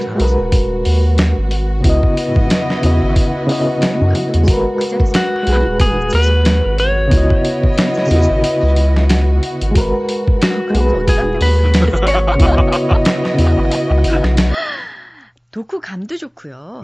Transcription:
Already playing: reed electric piano G#3 F#4 A#4 B4, violin section F#4
0.15 reed electric piano G#3 F#4
0.20 analog synth bass B1, reed electric piano A#4, open hi-hat
0.25 reed electric piano B4
0.39 analog synth bass D#1
0.52 kick, open hi-hat
0.85 analog synth bass D#2, open hi-hat
1.18 snare, open hi-hat
1.38 analog synth bass G#1
1.51 open hi-hat
1.80 reed electric piano C#3 B3, violin section E4 D#5
1.84 analog synth bass C#2, violin section B3, reed electric piano E4 F#4, kick, open hi-hat
1.90 reed electric piano D#5
2.03 kick
2.17 open hi-hat
2.36 kick
2.50 snare, open hi-hat
2.70 snare
2.82 analog synth bass E2, reed electric piano C#3 B3 E4 F#4, open hi-hat
2.86 reed electric piano D#5
3.03 analog synth bass G#1
3.16 kick, open hi-hat
3.47 reed electric piano C#3 B3 E4 F#4, open hi-hat
3.52 reed electric piano D#5
3.82 snare, open hi-hat
4.01 analog synth bass F#2
4.15 open hi-hat
4.34 analog synth bass E2, closed hi-hat
4.43 reed electric piano G#3 F#4
4.48 analog synth bass G#1, reed electric piano A#4, kick, open hi-hat
4.53 reed electric piano B4
4.81 open hi-hat
5.00 kick
5.14 electric slide guitar F#4, snare, open hi-hat
5.43 reed electric piano G#3 F#4
5.47 analog synth bass B1, reed electric piano G#4, open hi-hat
5.52 reed electric piano B4
5.66 analog synth bass D#1
5.79 electric slide guitar G#4, kick, open hi-hat
6.13 analog synth bass D#2, electric slide guitar B4, open hi-hat
6.45 snare, open hi-hat
6.65 analog synth bass G#1
6.78 electric slide guitar C#5, open hi-hat
7.08 reed electric piano C#3 B3, violin section B3 E4 F#4 D#5, open hi-hat
7.12 analog synth bass C#2, reed electric piano E4 F#4, kick
7.17 reed electric piano D#5
7.30 kick
7.45 open hi-hat
7.63 kick
7.78 snare, open hi-hat
7.97 snare
8.07 reed electric piano C#3 B3
8.11 analog synth bass E2, reed electric piano E4 F#4, open hi-hat
8.16 reed electric piano D#5
8.30 analog synth bass G#1
8.44 open hi-hat
8.63 analog synth bass C#2
8.76 open hi-hat
8.97 snare
9.10 snare, open hi-hat
9.43 open hi-hat
9.62 analog synth bass G#1, closed hi-hat
9.71 reed electric piano G#3 F#4
9.75 analog synth bass G#1, reed electric piano A#4, kick, open hi-hat
9.81 reed electric piano B4
10.09 open hi-hat
10.27 kick
10.41 electric slide guitar F#4, snare, open hi-hat
10.70 reed electric piano G#3 F#4
10.74 analog synth bass B1, reed electric piano G#4, open hi-hat
10.80 reed electric piano B4
10.94 analog synth bass D#1
11.08 electric slide guitar G#4, kick, open hi-hat
11.41 analog synth bass D#2, electric slide guitar B4, open hi-hat
11.74 snare, open hi-hat
11.93 analog synth bass G#1
12.07 electric slide guitar C#5, open hi-hat
12.35 reed electric piano C#3 B3, violin section D#5
12.39 analog synth bass C#2, violin section B3 E4 F#4, reed electric piano E4 F#4, kick, open hi-hat
12.45 reed electric piano D#5
12.58 kick
12.73 open hi-hat
12.91 kick
13.05 snare, open hi-hat
13.25 snare
13.34 reed electric piano C#3 B3
13.38 analog synth bass E2, reed electric piano E4 F#4, open hi-hat
13.44 reed electric piano D#5
13.58 analog synth bass G#1
13.71 open hi-hat
13.90 analog synth bass C#2
14.04 analog synth bass G#1, open hi-hat
14.24 analog synth bass B1, snare
14.37 snare, open hi-hat

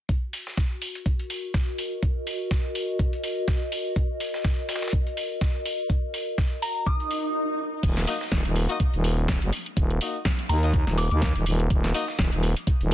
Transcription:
0.09 ambient pad F#4, kick, closed hi-hat
0.33 open hi-hat
0.47 snare
0.57 kick, snare, closed hi-hat
0.72 ambient pad A#4
0.82 closed hi-hat, open hi-hat
0.95 closed hi-hat
1.06 kick, closed hi-hat
1.19 closed hi-hat
1.30 closed hi-hat, open hi-hat
1.37 ambient pad D#5
1.54 kick, snare, closed hi-hat
1.78 closed hi-hat, open hi-hat
2.03 kick, closed hi-hat
2.27 closed hi-hat, open hi-hat
2.51 kick, snare, closed hi-hat
2.75 closed hi-hat, open hi-hat
2.99 kick, closed hi-hat
3.13 closed hi-hat
3.24 closed hi-hat, open hi-hat
3.48 kick, snare, closed hi-hat
3.72 closed hi-hat, open hi-hat
3.96 kick, closed hi-hat
4.20 open hi-hat
4.34 snare
4.45 kick, snare, closed hi-hat
4.69 snare, closed hi-hat, open hi-hat
4.76 snare, closed hi-hat
4.82 snare, closed hi-hat
4.88 snare, closed hi-hat
4.93 kick, closed hi-hat
5.07 closed hi-hat
5.17 closed hi-hat, open hi-hat
5.41 kick, snare, closed hi-hat
5.65 closed hi-hat, open hi-hat
5.90 kick, closed hi-hat
6.14 closed hi-hat, open hi-hat
6.38 kick, snare, closed hi-hat
6.62 synth bell A#5, closed hi-hat, open hi-hat
6.86 synth bell D#6, kick, closed hi-hat, swell
7.00 closed hi-hat
7.11 closed hi-hat, open hi-hat
7.83 fm bass D#1, kick, closed hi-hat, crash
7.97 snare, closed hi-hat
8.07 horn section A#3 D#4 F#4 D#5, open hi-hat
8.21 snare
8.32 fm bass D#1, kick, snare, closed hi-hat
8.45 fm bass D#1, closed hi-hat
8.56 closed hi-hat, open hi-hat
8.69 horn section A#3 D#4 F#4 D#5, closed hi-hat
8.80 kick, closed hi-hat
8.94 fm bass D#1, closed hi-hat
9.04 closed hi-hat, open hi-hat
9.28 kick, snare, closed hi-hat
9.42 fm bass F#1, closed hi-hat
9.53 closed hi-hat, open hi-hat
9.66 closed hi-hat
9.77 fm bass D#1, kick, closed hi-hat
9.90 closed hi-hat
10.01 horn section A#3 D#4 F#4 D#5, closed hi-hat, open hi-hat
10.25 kick, snare, closed hi-hat
10.39 closed hi-hat
10.49 fm bass D#2, synth bell A#5, closed hi-hat, open hi-hat
10.63 horn section A#3 D#4 F#4 D#5, closed hi-hat
10.74 kick, closed hi-hat
10.87 fm bass D#1, snare, closed hi-hat
10.98 synth bell D6, closed hi-hat, open hi-hat
11.11 fm bass D#2, synth bell D6, closed hi-hat
11.22 kick, snare, closed hi-hat
11.36 fm bass D#1, closed hi-hat
11.46 fm bass D#1, closed hi-hat, open hi-hat
11.60 closed hi-hat
11.70 fm bass D#1, kick, closed hi-hat
11.84 snare, closed hi-hat
11.94 horn section A#3 D#4 F#4 D#5, open hi-hat
12.08 snare
12.19 fm bass D#1, kick, snare, closed hi-hat
12.32 fm bass D#1, closed hi-hat
12.43 closed hi-hat, open hi-hat
12.57 closed hi-hat
12.67 kick, closed hi-hat
12.81 fm bass D#1, closed hi-hat

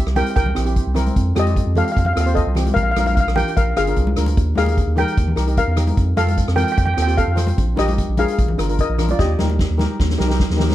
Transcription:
Already playing: steel pan G4 E5
0.06 sub bass C2, cross-stick
0.16 steel pan C4 E4 G4 A#4 G5, closed hi-hat, high conga, low conga
0.26 closed hi-hat
0.36 sub bass C2, steel pan A#4 G5, kick, closed hi-hat
0.46 low conga
0.55 sub bass A#1, steel pan C4 E4 G4, cross-stick, closed hi-hat
0.65 steel pan C4 E4 G4, closed hi-hat
0.76 kick, closed hi-hat
0.87 sub bass C2
0.94 steel pan C4 E4 A#4, cross-stick, closed hi-hat, low conga
1.06 closed hi-hat, high conga
1.16 sub bass F2, kick, closed hi-hat
1.35 sub bass F2, steel pan C4 F4 G4 A4, cross-stick, closed hi-hat, high conga
1.39 steel pan D#5
1.47 closed hi-hat, high conga
1.56 kick, closed hi-hat
1.66 sub bass F2
1.76 steel pan C4 F4 G4 A4 F5, closed hi-hat, high conga, low conga
1.85 steel pan F5, closed hi-hat
1.92 steel pan F5
1.97 sub bass F2, steel pan F5, kick, closed hi-hat
2.05 steel pan F5, low conga
2.13 sub bass D#2, steel pan C4 F4 A4 F5, cross-stick, closed hi-hat
2.21 steel pan F5
2.26 steel pan C4 F4 C5, closed hi-hat
2.34 steel pan A4 D#5, kick, closed hi-hat
2.46 sub bass C2
2.55 steel pan C4 F4 G4, cross-stick, closed hi-hat, low conga
2.67 closed hi-hat, high conga
2.74 sub bass A#1, steel pan A#4 F5, kick, closed hi-hat
2.83 steel pan F5
2.91 steel pan F5
2.96 sub bass A#1, steel pan D4 F4 A#4 F5, cross-stick, closed hi-hat, high conga
3.06 steel pan F5, closed hi-hat, high conga
3.15 steel pan F5, kick, closed hi-hat
3.20 steel pan F5
3.27 sub bass A#1, cross-stick
3.35 steel pan D4 F4 G4 A#4 G5, closed hi-hat, high conga, low conga
3.48 closed hi-hat
3.57 sub bass A#1, steel pan A#4 F5, kick, closed hi-hat
3.76 sub bass G1, steel pan D4 F4 G#4 F5, cross-stick, closed hi-hat
3.87 steel pan D4 F4 A#4, closed hi-hat
3.96 sub bass C2, kick, closed hi-hat
4.07 high conga
4.16 sub bass D2, steel pan D4 F4 A#4, cross-stick, closed hi-hat
4.26 closed hi-hat, high conga
4.37 sub bass D#2, kick, closed hi-hat
4.55 sub bass D#2, steel pan D#4 G4 G#4 A#4 F5, cross-stick, closed hi-hat, high conga
4.66 closed hi-hat, high conga
4.77 kick, closed hi-hat
4.87 sub bass D#2
4.96 steel pan D#4 G4 A#4 G5, closed hi-hat, high conga, low conga
5.08 closed hi-hat
5.17 sub bass D#2, kick, closed hi-hat
5.28 low conga
5.35 sub bass C2, steel pan D#4 G4 A#4, cross-stick, closed hi-hat
5.47 steel pan D#4 G4 A#4, closed hi-hat
5.57 steel pan A#4 F5, kick, closed hi-hat
5.67 sub bass E2
5.76 steel pan D#4 G4 A#4, cross-stick, closed hi-hat, low conga
5.87 closed hi-hat, high conga
5.97 sub bass F2, kick, closed hi-hat
6.16 sub bass F2, steel pan C4 F4 A4 F5, cross-stick, closed hi-hat, high conga
6.27 closed hi-hat, high conga
6.37 kick, closed hi-hat
6.48 sub bass F2, cross-stick
6.56 steel pan C4 F4 A4 A#4 G5, closed hi-hat, high conga, low conga
6.64 steel pan G5, closed hi-hat
6.72 steel pan G5
6.77 sub bass F2, steel pan G5, kick, closed hi-hat
6.86 steel pan G5, low conga
6.94 sub bass D#2, steel pan C4 F4 A4 G5, cross-stick, closed hi-hat
7.02 steel pan G5
7.07 steel pan C4 F4 G4, closed hi-hat
7.17 steel pan A4 F5, kick, closed hi-hat
7.27 sub bass F2
7.35 steel pan C4 F4 C5, cross-stick, closed hi-hat, low conga
7.47 closed hi-hat, high conga
7.58 sub bass A#1, kick, closed hi-hat
7.76 sub bass A#1, steel pan D4 F4 G4 A#4 D#5, cross-stick, closed hi-hat, high conga
7.88 closed hi-hat, high conga
7.98 kick, closed hi-hat
8.09 sub bass A#1
8.17 steel pan D4 F4 G#4 A#4 F5, closed hi-hat, high conga, low conga
8.28 closed hi-hat
8.38 sub bass A#1, kick, closed hi-hat
8.48 low conga
8.58 sub bass G1, steel pan D4 F4 A#4, cross-stick, closed hi-hat
8.69 steel pan D4 F4 A#4, closed hi-hat
8.78 steel pan A#4 D#5, kick, closed hi-hat
8.89 sub bass A#1
8.98 steel pan D4 F4 A#4, cross-stick, closed hi-hat, low conga
9.09 steel pan F4 D5, closed hi-hat, high conga
9.19 sub bass D#2, steel pan G4 D#5, kick, snare
9.38 sub bass D#2, steel pan D#4 G4 A#4, snare, high conga
9.50 high conga
9.59 kick, snare
9.70 sub bass D#2
9.78 steel pan D#4 G4 A#4, snare, high conga, low conga
9.99 sub bass D#2, kick, snare
10.10 snare
10.18 sub bass C2, steel pan D#4 G4 A#4, snare
10.27 steel pan D#4 G4 A#4, snare
10.40 kick, snare
10.50 sub bass D#2, snare
10.57 steel pan D#4 G4 A#4, snare, low conga
10.70 snare, high conga

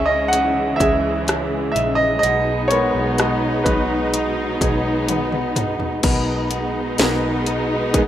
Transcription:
Already playing: fingered electric bass C#2, string section C#3 G#3 C#4, nylon-string guitar C#3 C#4 D#4 G#4, grand piano D#3 E3 C#4 E5
0.06 grand piano D#5
0.28 nylon-string guitar D#4, grand piano F#5
0.33 string section E3, closed hi-hat
0.76 nylon-string guitar G#4, grand piano E5
0.80 fingered electric bass C#2, kick, closed hi-hat
1.27 nylon-string guitar C#4, cross-stick, closed hi-hat
1.72 nylon-string guitar D#4, grand piano E5
1.76 fingered electric bass A#1, closed hi-hat
1.95 grand piano D#5
2.19 fingered electric bass B1, nylon-string guitar B2, string section B2 B3, grand piano D#5
2.23 string section D#4, closed hi-hat
2.68 grand piano G#3 B3 A#4 C#5, nylon-string guitar B3, closed hi-hat
2.95 fingered electric bass B1
3.18 nylon-string guitar D#4, cross-stick, closed hi-hat
3.64 fingered electric bass B1, nylon-string guitar B3, grand piano B4, kick, closed hi-hat
4.13 string section B3, nylon-string guitar D#4, closed hi-hat
4.61 fingered electric bass B1, nylon-string guitar G#4, kick, closed hi-hat
5.08 nylon-string guitar B3, closed hi-hat, high tom
5.32 mid tom
5.55 nylon-string guitar D#4, closed hi-hat, mid tom
5.80 floor tom
6.03 fingered electric bass B1, nylon-string guitar B2 A#4, string section B2 G#3 B3 D#4, grand piano B3, kick, closed hi-hat, crash
6.50 nylon-string guitar B3, closed hi-hat
6.98 fingered electric bass B1, grand piano G#4 A#4 B4, nylon-string guitar A#4, snare, closed hi-hat
7.46 nylon-string guitar D#4, closed hi-hat
7.93 nylon-string guitar G#3, grand piano G#4 A#4 B4, kick, closed hi-hat

